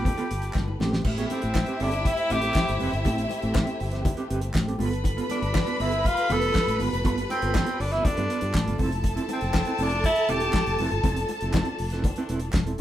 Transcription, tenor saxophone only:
Already playing: G4
1.31 C4
1.82 D4
2.07 E4
2.32 G4
5.31 D4
5.81 E4
6.06 F4
6.32 A4
7.31 C4
7.80 D4
7.92 E4
8.04 D4
9.33 C4
9.82 D4
10.06 E4
10.30 G4

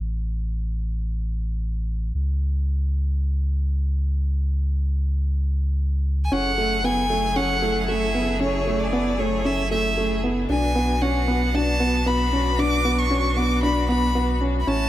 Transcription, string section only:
6.32 C#3 F#3 E4 G#4 A4
10.49 B3 D4 F#4
14.67 A3 E4 F#4

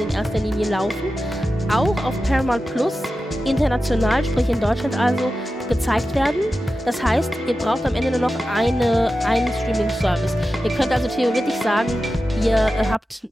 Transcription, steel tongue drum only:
0.09 E4
0.25 E5
0.51 F#4
0.79 B4
0.90 E4
1.16 E5
1.43 A4
1.70 E4
1.86 E5
2.12 F#4
2.39 B4
2.50 E4
2.77 E5
3.04 A4
3.31 E4
3.46 E5
3.73 F#4
3.99 B4
4.11 E4
4.37 E5
4.64 A4
4.91 E4
5.07 E5
5.33 F#4
5.60 B4
5.71 E4
5.98 E5
6.25 A4
6.52 E4
6.68 E5
6.95 F#4
7.21 B4
7.33 E4
7.59 E5
7.86 A4
8.13 E4
8.29 E5
8.56 F#4
8.82 B4
8.94 E4
9.20 E5
9.47 A4
9.74 E4
9.89 E5
10.16 F#4
10.43 B4
10.54 E4
10.81 E5
11.08 A4
11.34 E4
11.50 E5
11.77 F#4
12.03 B4
12.15 E4
12.41 E5
12.68 A4

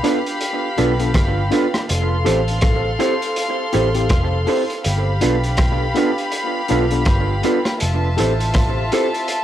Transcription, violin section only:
Already playing: G4 F5 B5
1.90 A4 F5 C6
4.85 G4 F5 B5
7.81 F4 E5 A5

